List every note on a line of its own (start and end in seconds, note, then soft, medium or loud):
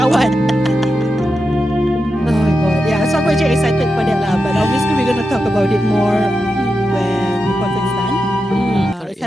0.00 0.11 C2 soft
0.00 0.40 C3 soft
0.00 0.29 A3 soft
0.00 0.67 D#4 soft
0.00 1.20 D#4 soft
0.00 0.11 A4 medium
0.00 0.12 A5 medium
0.11 1.15 C2 soft
0.11 0.69 A4 medium
0.11 1.69 C5 medium
0.40 0.82 C3 soft
0.67 1.08 D#4 soft
0.67 1.20 G4 soft
0.93 1.19 A3 soft
1.18 2.19 D2 soft
1.18 2.21 F4 medium
1.18 2.21 F4 soft
1.45 1.86 D3 soft
1.71 2.12 F4 soft
1.95 2.21 A#3 soft
2.21 3.24 D#2 soft
2.21 3.27 D#4 medium
2.21 7.42 G4 soft
2.21 3.79 D#5 medium
2.48 2.89 A#2 soft
2.74 3.15 D#4 soft
2.99 3.41 G3 soft
3.25 4.26 D#2 soft
3.25 3.80 G4 soft
3.52 3.93 A#2 soft
3.77 4.29 F4 soft
3.77 4.30 G5 medium
4.03 4.29 G3 soft
4.29 5.32 C2 soft
4.29 5.38 D#4 medium
4.29 5.36 A5 medium
4.55 4.98 G2 soft
4.82 5.25 D#4 soft
5.07 5.35 G3 soft
5.35 6.38 A#1 soft
5.35 5.89 D4 soft
5.35 6.92 G5 medium
5.62 6.04 A#2 soft
5.87 6.30 D4 soft
5.87 6.44 F4 soft
6.14 6.56 G3 soft
6.40 7.41 A#1 soft
6.40 6.95 G4 soft
6.66 7.08 A#2 soft
6.92 7.34 D4 soft
6.92 7.46 F4 soft
6.92 7.47 A#5 medium
7.17 7.44 G3 soft
7.44 8.48 B1 soft
7.44 8.52 G4 soft
7.44 8.52 B5 medium
7.70 8.13 B2 soft
7.96 8.40 F4 soft
8.23 8.51 G3 soft
8.50 8.93 C2 soft
8.50 8.93 D#4 soft
8.50 8.93 A#4 soft
8.50 8.93 G5 medium
8.77 8.93 G2 soft